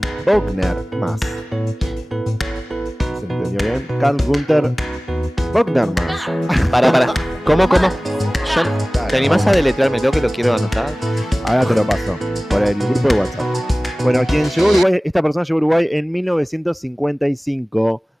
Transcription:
0.03 F#1 B3 D#4 G#4 B4, finger snap, kick, closed hi-hat
0.18 closed hi-hat
0.33 G#1 B3 D#4 G#4 B4
0.48 closed hi-hat
0.62 A1 B3 E4 A4 B4, kick, closed hi-hat
0.77 closed hi-hat
0.92 A2 B3 E4 A4 B4
1.07 A2, closed hi-hat
1.22 A1 B3 E4 A4 B4, finger snap, kick, closed hi-hat
1.37 closed hi-hat
1.51 A2 B3 E4 A4 C#5
1.66 closed hi-hat
1.81 A1 B3 E4 A4 B4, kick, closed hi-hat
1.96 closed hi-hat
2.11 A2 B3 E4 A4 B4
2.26 A2, closed hi-hat
2.41 G#1 B3 E4 A4 C#5, finger snap, kick, closed hi-hat
2.55 closed hi-hat
2.70 A1 B3 E4 A4 B4
2.85 closed hi-hat
3.00 B1 B3 D#4 F#4 B4, kick, closed hi-hat
3.15 closed hi-hat
3.30 B2 B3 D#4 F#4 B4
3.45 B2, closed hi-hat
3.59 B1 B3 D#4 F#4 B4, finger snap, kick, closed hi-hat
3.74 closed hi-hat
3.89 B2 B3 D#4 F#4 B4
4.04 closed hi-hat
4.19 B1 B3 D#4 F#4 C#5, kick, closed hi-hat
4.34 finger snap, closed hi-hat
4.49 B2 B3 D#4 F#4 B4
4.64 B2, closed hi-hat
4.78 C#2 B3 D#4 F#4 B4, finger snap, kick, closed hi-hat
4.93 closed hi-hat
5.08 D#2 B3 D#4 F#4 B4
5.23 closed hi-hat
5.38 E2 E3 G#3 B3 E4 G#4 B4, kick, closed hi-hat
5.53 closed hi-hat
5.67 E3 B3 E4 G#4 B4
5.82 E3, closed hi-hat
5.97 E2 B3 E4 G#4 B4, finger snap, kick, closed hi-hat
6.12 closed hi-hat
6.27 E3 B3 E4 G#4 C#5
6.42 closed hi-hat
6.56 E2 B3 E4 G#4 B4, kick, closed hi-hat
6.72 closed hi-hat
6.86 E3 B3 E4 G#4 B4
7.01 E3, closed hi-hat
7.16 E1 B3 E4 G#4 B4, finger snap, kick, closed hi-hat
7.31 closed hi-hat
7.45 F#1 B3 E4 G#4 B4
7.61 closed hi-hat
7.75 G#1 D#3 B3 D#4 G#4 B4, kick, closed hi-hat, shaker
7.90 closed hi-hat, shaker
8.05 G#2 B3 D#4 G#4 C#5, shaker
8.20 G#2, closed hi-hat, shaker
8.34 G#1 B3 D#4 G#4 C#5, finger snap, kick, closed hi-hat, shaker
8.50 closed hi-hat, shaker
8.64 G#2 B3 D#4 G#4 C#5, shaker
8.79 closed hi-hat, shaker
8.94 G#1 B3 D#4 G#4 B4, kick, closed hi-hat, shaker
9.09 finger snap, closed hi-hat, shaker
9.24 G#2 B3 D#4 G#4 B4 E5, shaker
9.39 G#2 F#5, closed hi-hat, shaker
9.53 F#1 B3 D#4 G#4 C#5 G#5, finger snap, kick, closed hi-hat, shaker
9.68 closed hi-hat, shaker
9.83 G#1 B3 D#4 G#4 B4, shaker
9.98 closed hi-hat, shaker
10.13 A1 E3 A3 B3 E4 A4 B4, kick, closed hi-hat, shaker
10.28 closed hi-hat, shaker
10.42 A2 B3 E4 A4 B4, shaker
10.57 A2, closed hi-hat, shaker
10.72 A1 B3 E4 A4 B4, finger snap, kick, closed hi-hat, shaker
10.87 closed hi-hat, shaker
11.02 A2 B3 E4 A4 B4, shaker
11.17 closed hi-hat, shaker
11.31 A1 B3 E4 A4 C#5, kick, closed hi-hat, shaker
11.47 finger snap, closed hi-hat, shaker
11.61 A2 B3 E4 A4 B4, shaker
11.76 A2, closed hi-hat, shaker
11.91 G#1 B3 E4 A4 B4, finger snap, kick, closed hi-hat, shaker
12.06 closed hi-hat, shaker
12.21 A1 B3 E4 A4 B4, shaker
12.36 closed hi-hat, shaker
12.50 B1 D#3 F#3 B3 D#4 F#4 B4, kick, closed hi-hat, shaker
12.66 closed hi-hat, shaker
12.80 B2 B3 D#4 F#4 B4, shaker
12.95 B2, closed hi-hat, shaker
13.10 B1 B3 D#4 F#4 B4, finger snap, kick, closed hi-hat, shaker
13.25 closed hi-hat, shaker
13.39 B2 B3 D#4 F#4 B4 B5, shaker
13.55 A5, closed hi-hat, shaker
13.69 B1 B3 D#4 F#4 B4 G#5, kick, closed hi-hat, reverse cymbal, shaker
13.85 finger snap, closed hi-hat, shaker
13.99 B2 B3 D#4 F#4 B4, shaker
14.14 B2 F#5, closed hi-hat, shaker
14.29 C#2 B3 D#4 F#4 B4 E5, kick, snare
14.44 snare
14.58 D#2 B3 D#4 F#4 B4 D#5, snare
14.74 snare

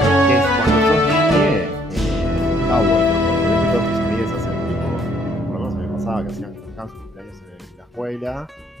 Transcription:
Already playing: F#2 A3 C#4 C#5 F#5
0.01 F#1 C#4 F#4 A4 C#5, concert bass drum, snare
0.24 F#1 A4
0.44 A3 B3 B4
0.64 D2 D3 A3 D4 A4 D5, concert bass drum, snare
0.68 A3
0.88 D2 D4 A4
1.07 D2 E4 F#4 A4 E5, snare
1.30 D2 D4 A4 D5, concert bass drum, snare
1.52 D2 F#4 A4
1.76 D4
1.96 E2 E3 E4 G4 B4 E5, concert bass drum, snare, crash
2.04 E2 G3
2.10 E2 B3
2.16 E2 E4
2.22 E2 B4
2.29 E2
2.35 E2
2.42 E2
2.49 E2
2.55 E2
2.61 E2, high tom
2.68 E2, mid tom
2.74 E2
2.81 E2
2.87 E2
2.93 E2
2.99 E2
3.05 E2
3.12 E2
3.18 E2
3.24 E2
3.31 E2
3.37 E2
3.44 E2
3.49 E2
3.56 E2
3.62 E2
3.69 E2
3.74 E2
3.81 E2
3.87 E2
3.93 E2
3.99 E2
4.05 E2
4.12 E2
4.18 E2
4.24 E2
4.29 E2
4.37 E2
4.42 E2
4.48 E2
4.55 E2
4.62 E2
4.68 E2
4.74 E2
4.80 E2
4.86 E2
4.93 E2
5.00 E2
5.07 E2
5.13 E2
5.20 E2
5.26 E2
5.33 E2
5.39 E2
5.45 E2
5.52 E2
5.59 E2
5.65 E2
5.71 E2
5.77 E2
5.83 E2
5.89 E2
5.96 E2

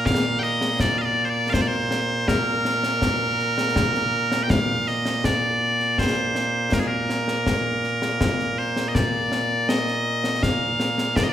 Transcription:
Already playing: A#2 A#3
0.06 F5, concert bass drum, snare
0.39 D#5 G5, snare
0.61 snare
0.80 D5, concert bass drum, snare
0.98 D#5 F5
1.05 D5
1.25 C5
1.29 D5
1.50 C5 F5
1.54 concert bass drum, snare
1.61 D5
1.68 C5
1.91 snare
2.28 A#4, concert bass drum, snare
2.65 snare
2.83 snare
3.02 concert bass drum, snare
3.39 snare
3.58 snare
3.76 concert bass drum, snare
3.95 snare
4.32 snare
4.43 G5
4.50 F5, concert bass drum, snare
4.87 D#5, snare
5.05 snare
5.24 D5, concert bass drum, snare
5.80 snare
5.98 C5, concert bass drum, snare
6.35 snare
6.72 A#4, concert bass drum, snare
6.80 G#4
6.88 A#4
7.10 snare
7.28 snare
7.46 concert bass drum, snare
7.84 snare
8.02 snare
8.21 concert bass drum, snare
8.39 snare
8.58 C5
8.76 snare
8.88 D#5
8.95 D5, concert bass drum, snare
9.32 snare
9.69 D#5, snare
9.87 snare
10.24 snare
10.43 F5, concert bass drum, snare
10.80 snare
10.98 snare
11.16 D5, concert bass drum, snare
11.23 D#5
11.29 D5

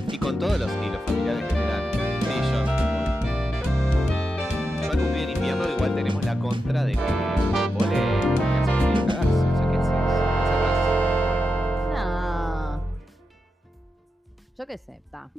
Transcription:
0.06 muted upright bass stroke, snare
0.21 F#2 D3 F#3 A#3 C4 D4 F4 F#4 A#4, snare, hi-hat pedal
0.49 kick, crash
0.63 G2 F3 A#3 D4, kick
0.67 F3 D4 G4
0.93 muted upright bass stroke
1.07 D#2 G2 F3 G3 A#3 D4 F4 A4, kick, hi-hat pedal, ride
1.11 G3 D4 F4 A#4
1.41 A3 D4 F4 C5
1.50 D2 G2 F3 A#3 D4, kick, ride
1.55 A#3 F4 G4 D5
1.93 A#1 G2 F3 A#3 D4, kick, hi-hat pedal, ride
1.98 A#3 F4 G4 D5
2.21 E4 G4 C5, snare, ride
2.25 A#3
2.35 C2 C3 E3 A#3 D4
2.64 D4 G4 A#4 E5, snare
2.78 D2 C3 E3 A#3, kick, snare, hi-hat pedal, ride
2.82 D4
3.06 kick, ride
3.21 A#1 C3 E3 A#3 D4 E4 G4 D5, kick, ride
3.52 A#3 E4 G4 D5
3.62 C2 C3 A#3 B4 C5, kick, hi-hat pedal, ride
3.66 E3 A#3 D4 E4 G4
3.92 G3 C4 D#4 F4 A4, kick, ride
4.07 F2 F3 A3 C4 D#4 G4 A4 D#5, kick, ride
4.11 G4
4.37 C4 G4 A4 D5
4.50 D#2 F3 A3 D#4, kick, hi-hat pedal, ride
4.54 G4
4.78 A#3 D#4, ride
4.82 G4 D5
4.92 D2 D3 F#3 A#3 C4 D4 F#4 A#4 F5, kick, ride
4.97 A#3 F4 F#4 C5
5.34 F#2 D3 A#3 C4 F#4, kick, hi-hat pedal, ride
5.40 F#3 C4 F4 A#4
5.64 muted upright bass stroke, ride
5.77 G2 F3 G3 A#3 D4 F4 A4, kick, ride
6.08 snare
6.22 G2 A#2 F3 A#3 D4, kick, hi-hat pedal, ride
6.50 snare, ride
6.65 C3 E3 A#3 D4
6.93 A#2 E3 A3, muted upright bass stroke, kick, crash
6.97 G3 D4 E4 A4
7.07 F2 C3 E3 A#3 D4, hi-hat pedal
7.36 G3 A#3 D4 F4 A4, kick, crash
7.51 G2 A#2 D3 F3 G3 A#3 D4 G4, kick
7.79 A#2 D3 F3, snare, ride
7.83 G3 A#3 D4 F4
7.94 A#1 G2 F3 A#3 D4, hi-hat pedal
8.09 G1
8.22 F1 G3 C4 D4 F4 A#4, ride
8.36 C2 C3 D#3 A3 C4 D#4, kick, ride
8.40 F3 A#3 D4
8.65 G2 A#2 F3 G3 A#3 D4 F4
8.79 D2 C3 F3 G3 A#3 C4 D4 F4 A#4, hi-hat pedal
8.94 snare
9.08 muted upright bass stroke, snare
9.18 F1 F2 F3
9.22 F2 C3 D#3 G3 A3 D#4 A4 C5 D5 F5, kick, crash
9.27 A3 D#4 A4
9.50 cymbal swell

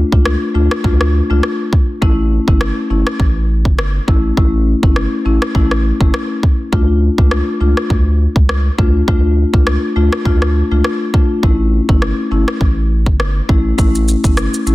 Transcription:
0.12 C#2 A3 D4 F4, kick
0.26 cross-stick
0.55 D2 A3 D4 F4
0.71 cross-stick
0.84 D2 A3 D4 F4, kick
1.01 cross-stick
1.30 C#2 A3 D4 F4
1.43 cross-stick
1.73 kick
2.02 A1 A3 C#4 E4, kick
2.48 G1 A3 C#4 E4, kick
2.61 cross-stick
2.90 G1 A3 C#4 E4
3.07 cross-stick
3.20 A1, kick
3.65 G1, kick
3.79 cross-stick
4.08 A1 A3 C#4 E4, kick
4.37 A1 A3 C#4 E4, kick
4.83 G1 A3 C#4 E4, kick
4.96 cross-stick
5.25 A1 A3 C#4 E4
5.42 cross-stick
5.55 A1 A3 C#4 E4, kick
5.71 cross-stick
6.01 G1 A3 C#4 E4, kick
6.14 cross-stick
6.43 kick
6.72 D2 A3 D4 F4, kick
7.18 C#2 A3 D4 F4, kick
7.31 cross-stick
7.60 C#2 A3 D4 F4
7.77 cross-stick
7.90 D2, kick
8.36 C#2, kick
8.49 cross-stick
8.78 D2 A3 D4 F4, kick
9.08 D2 A3 D4 F4, kick
9.53 C#2 A3 D4 F4, kick
9.67 cross-stick
9.96 D2 A3 D4 F4
10.13 cross-stick
10.25 D2 A3 D4 F4, kick
10.42 cross-stick
10.71 C#2 A3 D4 F4
10.84 cross-stick
11.14 A3 D4 F4, kick
11.43 A1 A3 C#4 E4, kick
11.89 G1 A3 C#4 E4, kick
12.02 cross-stick
12.31 G1 A3 C#4 E4
12.48 cross-stick
12.61 A1, kick
13.06 G1, kick
13.20 cross-stick
13.49 A1 A3 C#4 E4, kick
13.78 A1 A3 C#4 E4, kick, shaker
13.95 shaker
14.08 shaker
14.24 G1 A3 C#4 E4, kick, shaker
14.37 cross-stick, shaker
14.54 shaker
14.66 A1 A3 C#4 E4, shaker

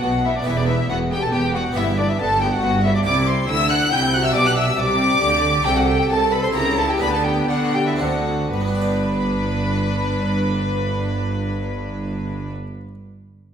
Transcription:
Already playing: B3 D4 F#4 G4 F#5
0.03 B1 B2 B3
0.25 B3 E4 E5
0.36 D4 D5
0.42 B3 E4 G4 E5
0.46 E1 E2 B3 E4 E5
0.57 D4 D5
0.67 B3 E4 E5
0.89 E1 E2 B3 F#4 F#5
1.10 B3 G4 G5
1.22 A4 A5
1.32 E1 E2 B3 G4 G5
1.54 B3 F#4 F#5
1.72 G1 B3 E4 G4 E5
1.76 G2 B3 E4 E5
1.98 B3 D4 D5
2.09 E4 E5
2.19 G1 G2 B3 A4 A5
2.41 B3 G4 G5
2.51 F#4 F#5
2.62 G1 G2 B3
2.84 B3 E4 E5
2.95 D4 D5
3.03 C2 C3 E4 G4 D5 D6
3.27 C5 C6
3.48 D2 D3 E4 E5 E6
3.70 F#5 F#6
3.91 C2 C3 E4 G5 G6
4.13 F#4 F#5 F#6
4.25 E5 E6
4.32 B1 B2 D4 G4 D5 D6
4.36 D6
4.46 F#5 F#6
4.57 E5 E6
4.78 C2 C3 G4 D5 D6
5.21 D2 D3
5.62 C2 C3 E4 A4 G5
5.66 G4
5.76 F#4 F#5
5.87 G4 G5
6.09 C2 A4 A5
6.32 B4 B5
6.43 C5 C6
6.52 C#2 C#3 E4 G4 A#4 A#5
6.78 A4 A5
6.90 G4 G5
6.98 D2 D3 B3 D4 G4 B4 B5
7.02 D3 B3
7.13 A4 A5
7.24 G4 G5
7.49 D3 D4 F#4 F#5
7.75 G4 G5
7.87 E4 E5
7.96 D2 D3 C4 D4 A4 F#5
8.00 D3 C4 F#4
8.53 G1 G2 G3 D4 B4 B5
8.61 B3
8.67 D4
8.75 G4
8.81 D5

